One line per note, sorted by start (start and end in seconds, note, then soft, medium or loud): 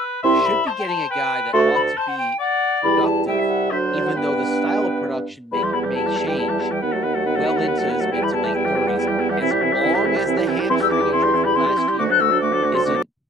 0.00 0.22 B4 loud
0.23 0.60 C2 loud
0.23 0.39 C4 medium
0.23 0.39 E4 medium
0.23 0.69 E5 loud
0.23 0.47 C6 loud
0.45 0.66 B5 loud
0.67 1.10 C5 loud
0.67 0.72 A5 loud
0.79 0.84 G5 loud
0.88 1.09 A5 loud
1.10 1.52 B4 loud
1.10 1.52 G5 loud
1.53 1.90 D2 loud
1.53 1.69 A3 loud
1.53 1.69 F#4 loud
1.53 1.99 A4 loud
1.53 1.59 C6 loud
1.75 1.81 B5 loud
1.97 2.27 C5 loud
1.97 2.09 A5 loud
2.08 2.17 F#5 loud
2.18 2.39 G5 loud
2.39 2.98 D5 loud
2.39 2.82 F#5 loud
2.83 3.29 E2 loud
2.83 3.25 G3 medium
2.83 3.25 E4 medium
2.83 3.06 B5 loud
3.05 3.26 A5 loud
3.27 3.73 C2 medium
3.27 3.73 G3 medium
3.27 3.71 E4 medium
3.27 3.72 E5 loud
3.27 3.40 G5 loud
3.39 3.47 E5 loud
3.48 3.70 F#5 loud
3.71 4.18 D2 medium
3.71 4.18 F#3 medium
3.71 4.15 D4 medium
3.71 4.18 C5 loud
3.71 3.77 E5 loud
3.93 4.05 D5 loud
4.05 4.10 F#5 loud
4.15 5.30 G2 medium
4.15 5.30 B3 medium
4.15 5.27 D4 medium
4.15 5.30 B4 medium
4.15 5.05 G5 loud
5.52 6.78 E2 medium
5.52 5.65 G3 medium
5.52 5.64 B3 medium
5.52 5.64 E4 medium
5.52 5.65 B5 loud
5.63 5.76 E3 medium
5.63 5.75 G3 medium
5.63 5.75 G4 medium
5.63 5.72 C6 loud
5.73 5.87 G3 medium
5.73 5.87 B3 medium
5.73 5.85 E4 medium
5.73 5.79 B5 loud
5.83 5.95 E3 medium
5.83 5.95 G3 medium
5.83 5.94 G4 medium
5.94 6.08 G3 medium
5.94 6.08 B3 medium
5.94 6.07 E4 medium
5.94 6.27 A5 loud
6.06 6.19 E3 medium
6.06 6.19 G3 medium
6.06 6.17 G4 medium
6.16 6.29 G3 medium
6.16 6.30 B3 medium
6.16 6.28 E4 medium
6.27 6.38 E3 medium
6.27 6.39 G3 medium
6.27 6.37 G4 medium
6.27 6.33 G5 loud
6.38 6.51 G3 medium
6.38 6.52 B3 medium
6.38 6.50 E4 medium
6.38 6.73 A5 loud
6.49 6.62 E3 medium
6.49 6.62 G3 medium
6.49 6.61 G4 medium
6.60 6.73 G3 medium
6.60 6.73 B3 medium
6.60 6.72 E4 medium
6.71 6.82 E3 medium
6.71 6.82 G3 medium
6.71 6.81 G4 medium
6.71 6.83 G5 loud
6.81 8.10 D#2 loud
6.81 6.95 D#3 medium
6.81 6.95 B3 medium
6.81 6.94 B4 medium
6.81 8.13 F#5 loud
6.92 7.06 F#3 medium
6.92 7.06 A3 medium
6.92 7.05 A4 medium
7.03 7.17 D#3 medium
7.03 7.17 B3 medium
7.03 7.16 B4 medium
7.14 7.25 F#3 medium
7.14 7.25 A3 medium
7.14 7.25 A4 medium
7.26 7.38 D#3 medium
7.26 7.38 B3 medium
7.26 7.37 B4 medium
7.35 7.49 F#3 medium
7.35 7.49 A3 medium
7.35 7.48 A4 medium
7.46 7.60 D#3 medium
7.46 7.59 B3 medium
7.46 7.58 B4 medium
7.57 7.68 F#3 medium
7.57 7.69 A3 medium
7.57 7.67 A4 medium
7.67 7.82 D#3 medium
7.67 7.81 B3 medium
7.67 7.79 B4 medium
7.78 7.93 F#3 medium
7.78 7.92 A3 medium
7.78 7.91 A4 medium
7.90 8.04 D#3 medium
7.90 8.03 B3 medium
7.90 8.02 B4 medium
8.00 8.12 F#3 medium
8.00 8.11 A3 medium
8.00 8.11 A4 medium
8.11 9.38 E2 loud
8.11 8.24 G3 medium
8.11 8.24 B3 medium
8.11 8.24 E4 medium
8.11 8.25 G5 loud
8.22 8.35 E3 medium
8.22 8.34 G3 medium
8.22 8.35 G4 medium
8.22 8.32 B5 loud
8.32 8.45 G3 medium
8.32 8.46 B3 medium
8.32 8.45 E4 medium
8.32 8.55 A5 loud
8.44 8.54 E3 medium
8.44 8.55 G3 medium
8.44 8.54 G4 medium
8.54 8.67 G3 medium
8.54 8.68 B3 medium
8.54 8.66 E4 medium
8.54 8.89 G5 loud
8.65 8.78 E3 medium
8.65 8.78 G3 medium
8.65 8.77 G4 medium
8.75 8.89 G3 medium
8.75 8.89 B3 medium
8.75 8.88 E4 medium
8.87 8.97 E3 medium
8.87 8.97 G3 medium
8.87 8.97 G4 medium
8.87 8.99 F#5 loud
8.98 9.10 G3 medium
8.98 9.10 B3 medium
8.98 9.09 E4 medium
8.98 9.30 G5 loud
9.07 9.21 E3 medium
9.07 9.21 G3 medium
9.07 9.20 G4 medium
9.19 9.32 G3 medium
9.19 9.32 B3 medium
9.19 9.31 E4 medium
9.29 9.40 E3 medium
9.29 9.41 G3 medium
9.29 9.40 G4 medium
9.29 9.40 F#5 loud
9.41 10.67 C2 loud
9.41 9.54 E3 medium
9.41 9.54 C4 loud
9.41 9.52 E4 medium
9.41 10.43 E5 loud
9.51 9.64 G3 medium
9.51 9.64 E4 medium
9.51 9.63 G4 medium
9.61 9.75 E3 medium
9.61 9.75 C4 medium
9.61 9.74 E4 medium
9.72 9.84 G3 medium
9.72 9.84 E4 medium
9.72 9.82 G4 medium
9.83 9.97 E3 medium
9.83 9.97 C4 medium
9.83 9.96 E4 medium
9.94 10.08 G3 medium
9.94 10.08 E4 medium
9.94 10.07 G4 medium
10.05 10.19 E3 medium
10.05 10.18 C4 medium
10.05 10.17 E4 medium
10.16 10.27 G3 medium
10.16 10.27 E4 medium
10.16 10.26 G4 medium
10.27 10.40 E3 medium
10.27 10.39 C4 medium
10.27 10.38 E4 medium
10.37 10.51 G3 medium
10.37 10.50 E4 medium
10.37 10.49 G4 medium
10.48 10.61 E3 medium
10.48 10.60 C4 loud
10.48 10.61 E4 medium
10.59 10.70 G3 medium
10.59 10.69 E4 medium
10.59 10.69 G4 medium
10.70 11.69 E2 loud
10.70 10.82 E3 loud
10.70 10.82 C4 loud
10.70 10.82 E4 medium
10.70 10.74 C6 loud
10.80 10.93 G3 medium
10.80 10.93 E4 medium
10.80 10.92 G4 medium
10.80 10.90 E6 loud
10.90 11.04 E3 medium
10.90 11.03 C4 medium
10.90 11.02 E4 medium
10.90 11.12 D6 loud
11.01 11.12 G3 medium
11.01 11.13 E4 medium
11.01 11.11 G4 medium
11.12 11.25 E3 medium
11.12 11.25 C4 medium
11.12 11.24 E4 medium
11.12 11.44 C6 loud
11.23 11.36 G3 medium
11.23 11.35 E4 medium
11.23 11.35 G4 medium
11.34 11.47 E3 medium
11.34 11.46 C4 medium
11.34 11.45 E4 medium
11.44 11.55 G3 medium
11.44 11.56 E4 medium
11.44 11.55 G4 medium
11.44 11.57 B5 loud
11.55 11.68 E3 medium
11.55 11.68 C4 medium
11.55 11.68 E4 medium
11.55 11.98 C6 loud
11.66 11.79 G3 medium
11.66 11.79 E4 medium
11.66 11.79 G4 medium
11.77 11.90 E3 medium
11.77 11.90 C4 medium
11.77 11.89 E4 medium
11.88 11.98 G3 medium
11.88 11.98 E4 medium
11.88 11.98 G4 medium
11.98 13.03 D2 loud
11.98 12.11 D3 loud
11.98 12.11 A3 loud
11.98 12.12 F#4 medium
11.98 12.03 D6 loud
12.10 12.22 F#3 medium
12.10 12.22 D4 medium
12.10 12.22 A4 medium
12.10 12.21 F#6 loud
12.20 12.32 D3 medium
12.20 12.33 A3 medium
12.20 12.33 F#4 medium
12.20 12.40 E6 loud
12.31 12.41 F#3 medium
12.31 12.42 D4 medium
12.31 12.42 A4 medium
12.41 12.53 D3 medium
12.41 12.55 A3 medium
12.41 12.55 F#4 medium
12.41 12.76 D6 loud
12.52 12.64 F#3 medium
12.52 12.66 D4 medium
12.52 12.65 A4 medium
12.63 12.75 D3 medium
12.63 12.77 A3 medium
12.63 12.76 F#4 medium
12.73 12.84 F#3 medium
12.73 12.86 D4 medium
12.73 12.85 A4 medium
12.73 12.84 C6 loud
12.84 12.96 D3 medium
12.84 12.98 A3 medium
12.84 12.97 F#4 medium
12.84 13.03 D6 loud
12.95 13.03 F#3 medium
12.95 13.03 D4 medium
12.95 13.03 A4 medium